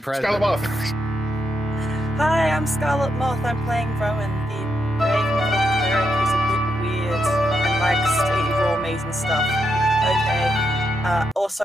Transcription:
0.21 D2 A2
4.46 D2 A2
5.00 E5
5.13 D5
5.39 F#5
5.52 G5
5.79 F#5
5.93 E5
6.05 D5
7.11 E5
7.25 D5
7.52 F#5
7.64 G5
7.91 F#5
8.05 E5
8.19 D5
8.70 D2 A2
9.24 F#5
9.49 G5
9.63 A5
9.75 A5
10.02 B5
10.15 A5
10.28 G5
10.55 F#5

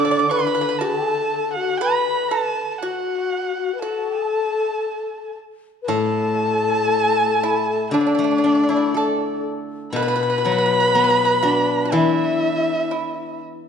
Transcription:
Already playing: D3 E3 D5 D6
0.05 D5
0.11 D5
0.19 D5
0.30 B4 B5
0.39 B4
0.47 B4
0.55 B4
0.61 B4
0.69 B4
0.79 F#4 G#4 A5
0.96 A4
1.11 A4
1.54 F#4 F#5
1.78 B4 B5
2.28 A4 A5
2.71 A5
2.78 F#4 F#5
2.83 F#4
3.57 F#4
3.75 B4
3.79 F#4 A4 A5
4.06 G4
4.18 G#4
4.30 A4
5.82 B4
5.88 A2 A4 A5
7.43 E4
7.91 D3 D4 D5
8.01 D4
8.07 D4
8.15 A3 D4
8.24 D4
8.31 D4
8.38 D4
8.44 D4
8.55 D4
8.63 D4
8.69 D4 E4
8.77 D4
8.94 A4
9.93 B2 B4 B5
10.02 B4
10.08 B4
10.16 B4
10.23 B4
10.30 B4
10.38 B4
10.45 F#3 B4
10.52 B4
10.58 B4
10.66 B4
10.74 B4
10.80 B4
10.88 B4
10.95 B3 B4
11.04 B4
11.10 B4
11.19 B4
11.25 B4
11.43 D4 F#4
11.85 F#4
11.92 E3 E4 E5
12.91 E4

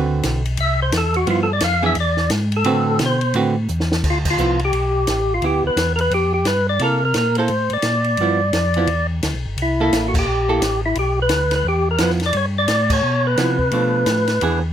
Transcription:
Already playing: D2 D3 C4 F#4 B4
0.23 B1, snare, hi-hat pedal, ride
0.45 ride
0.57 C2 E5, ride
0.82 C5
0.92 E2, snare, hi-hat pedal, ride
0.97 A4
1.14 F#4, ride
1.27 G2 F3 B3 E4 F4, ride
1.43 A4
1.53 D5
1.60 F2 F5, snare, hi-hat pedal, ride
1.82 E3 B3 D4 G#4 E5
1.95 E2, ride
2.00 D5
2.17 snare
2.30 G#2, snare, hi-hat pedal, ride
2.52 ride
2.56 A4
2.64 A2 D3 C4 F#4 B4, ride
2.99 B2, snare, hi-hat pedal, ride
3.06 C5
3.21 ride
3.34 A2 D3 C4 F#4 B4, ride
3.68 E2, hi-hat pedal
3.80 snare
3.92 snare
4.04 D2, kick, crash
4.10 F4
4.25 kick, crash
4.30 F4
4.38 C2 F3 B3 E4, hi-hat pedal
4.59 ride
4.65 G4
4.73 B1, ride
5.07 A1, snare, hi-hat pedal, ride
5.34 F4
5.42 D2 B3 E4 G4, ride
5.64 D2 B4
5.76 E2, snare, hi-hat pedal, ride
5.96 A#4, ride
6.01 B4
6.11 F2 G4, ride
6.34 G4
6.45 G2 B4, snare, hi-hat pedal, ride
6.69 D5
6.79 C3 A#3 E4 A4, ride
6.84 A#4
7.05 A#4
7.14 A#2 A#4, snare, hi-hat pedal, ride
7.35 A#3 E4 C5, ride
7.39 A4
7.48 A2, ride
7.70 A2 D5, ride
7.82 A#2, snare, hi-hat pedal, ride
8.04 ride
8.17 G2 F3, ride
8.21 B3 E4
8.53 F2, snare, hi-hat pedal, ride
8.74 F3 B3 E4, ride
8.87 E2, ride
9.23 D2, snare, hi-hat pedal, ride
9.35 B1
9.45 G1
9.57 C2, ride
9.62 E4
9.80 A#3 E4 A4
9.91 A1, snare, hi-hat pedal, ride
10.08 F#4
10.14 kick, crash
10.19 G4
10.26 A#1
10.49 A#3 E4 A4
10.60 A1, snare, hi-hat pedal, ride
10.86 E4
10.95 B1 G4, ride
11.22 B4
11.29 D2, snare, hi-hat pedal, ride
11.51 snare, ride
11.56 B4
11.64 E2 G4
11.91 A#4
11.98 F2 F3 B3 E4, snare, hi-hat pedal, ride
12.03 B4
12.10 snare
12.20 snare, ride
12.26 D5
12.33 G2 C#5, ride
12.58 D5
12.68 A2, snare, hi-hat pedal, ride
12.90 C#5, kick, crash
13.03 B2
13.27 B4
13.37 C3 F3 B3 E4, snare, hi-hat pedal, ride
13.59 kick
13.71 B2 F3 A3 D4, ride
14.06 A2, snare, hi-hat pedal, ride
14.28 snare, ride
14.41 E2 E3 B3 D4 G#4, ride

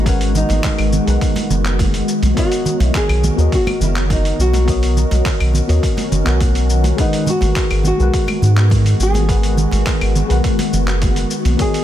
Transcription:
Already playing: G#1 D#3 G#3 B3 F#4 G#4 A#4 B4 F#5
0.00 G#3 D#4
0.05 C#4 G#4 A#4 B4, kick, open hi-hat, cabasa
0.09 F#5
0.21 open hi-hat, cabasa
0.35 D#4, low conga, cabasa
0.49 G#1, open hi-hat, high conga, cabasa
0.64 kick, clap, open hi-hat, cabasa
0.78 G#1, open hi-hat, claves
0.93 low conga, cabasa
1.05 B1 G#3 G#4 A#4 B4, open hi-hat, cabasa
1.10 F#5
1.21 kick, open hi-hat, cabasa
1.36 open hi-hat, high conga, cabasa
1.50 F#1, low conga, cabasa
1.65 clap, cabasa
1.79 kick, open hi-hat, high conga, cabasa
1.94 open hi-hat, cabasa
2.08 D#3 F#4 A#4, cabasa
2.22 B1, open hi-hat, high conga, cabasa
2.34 B3 F#4 A#4, kick, open hi-hat, cabasa
2.38 F#4 C#5 D#5
2.52 open hi-hat, cabasa
2.65 low conga, cabasa
2.80 B1 E4, open hi-hat, high conga, cabasa
2.95 G#4, kick, clap, open hi-hat, cabasa
3.09 B1, open hi-hat, claves
3.23 high conga, low conga, cabasa
3.36 D#2 B3 F#4 A#4 C#5, cabasa
3.41 D#5
3.52 F#4, kick, open hi-hat, cabasa
3.67 open hi-hat, high conga, claves
3.81 F#1 E4, low conga, cabasa
3.96 clap, cabasa
4.10 D#4, kick, open hi-hat, high conga, cabasa
4.25 open hi-hat, cabasa
4.39 B1 C#4 F#4, cabasa
4.53 open hi-hat, high conga, cabasa
4.65 B3 F#4 A#4 C#5, kick, open hi-hat, cabasa
4.70 D#5
4.83 open hi-hat, cabasa
4.97 low conga, cabasa
5.11 B1, open hi-hat, high conga, cabasa
5.26 kick, clap, open hi-hat, cabasa
5.40 B1, open hi-hat, claves
5.54 low conga, cabasa
5.68 D#2 B3 F#4 A#4 C#5 D#5, open hi-hat, cabasa
5.83 kick, open hi-hat, cabasa
5.97 open hi-hat, high conga, cabasa
6.12 F#1, low conga, cabasa
6.24 B1 B3 F#4 A#4 C#5, clap, cabasa
6.29 F#5
6.41 kick, open hi-hat, high conga, cabasa
6.55 open hi-hat, cabasa
6.70 cabasa
6.84 open hi-hat, high conga, cabasa
6.96 G#3 B3 G#4 A#4 B4, kick, open hi-hat, cabasa
7.00 D#4 F#5
7.13 open hi-hat, cabasa
7.26 F#4, low conga, cabasa
7.41 G#1, open hi-hat, high conga, cabasa
7.56 kick, clap, open hi-hat, cabasa
7.71 G#1, open hi-hat, claves
7.84 F#4, high conga, low conga, cabasa
7.97 B1 G#3 G#4 A#4 B4, cabasa
8.03 F#5
8.14 kick, open hi-hat, cabasa
8.28 open hi-hat, high conga, claves
8.42 G#2, low conga, cabasa
8.57 clap, cabasa
8.70 kick, open hi-hat, high conga, cabasa
8.86 open hi-hat, cabasa
9.00 G#1 G#4, cabasa
9.14 open hi-hat, high conga, cabasa
9.26 G#3 G#4 A#4 B4, kick, open hi-hat, cabasa
9.31 F#5
9.43 open hi-hat, cabasa
9.57 low conga, cabasa
9.71 G#1, open hi-hat, high conga, cabasa
9.86 kick, clap, open hi-hat, cabasa
10.01 G#1, open hi-hat, claves
10.15 low conga, cabasa
10.27 B1 G#3 G#4 A#4 B4, open hi-hat, cabasa
10.32 F#5
10.44 kick, open hi-hat, cabasa
10.59 open hi-hat, high conga, cabasa
10.73 F#1, low conga, cabasa
10.87 clap, cabasa
11.02 kick, open hi-hat, high conga, cabasa
11.16 open hi-hat, cabasa
11.31 A#4, cabasa
11.45 B1, open hi-hat, high conga, cabasa
11.56 B3 F#4 A#4 C#5, kick, open hi-hat, cabasa
11.61 G#4 D#5
11.74 open hi-hat, cabasa

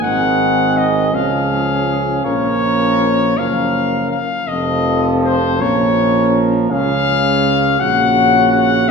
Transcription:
0.01 G#1 D#3 C4 G#4 F#5
0.77 D#5
1.14 C#2 F3 C#4 G#4 F5
2.25 A#1 F3 C#4 A#4 C#5
3.37 F#1 F3 C#4 A#4 F5
4.11 F5
4.47 F1 F3 C4 A4 D#5
5.23 C5
5.60 A#1 F3 C#4 A#4 C#5
6.71 C#2 C#3 C#4 G#4 F5
7.80 A#1 C#3 C#4 F#4 F#5
8.52 F#5

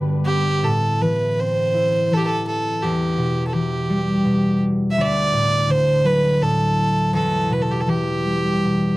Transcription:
Already playing: G1 G2 D3 G3 B3 D4 G4 B4
0.24 B3 G4
0.63 A2 A4
1.01 E3 B4
1.39 C4 C5
1.74 E4
2.11 E3 A4
2.16 G4
2.25 A4
2.47 A4
2.82 E2 G4
3.18 B2
3.47 A4
3.53 E3 G4
3.90 G3
4.25 B2
4.91 E5
4.98 D2 D5
5.33 A2
5.68 D3 C5
6.04 F#3 B4
6.41 A2 A4
7.13 E2 A4
7.50 B2 B4
7.62 A4
7.71 G4
7.81 A4
7.87 E3 G4
8.25 G3
8.65 B2

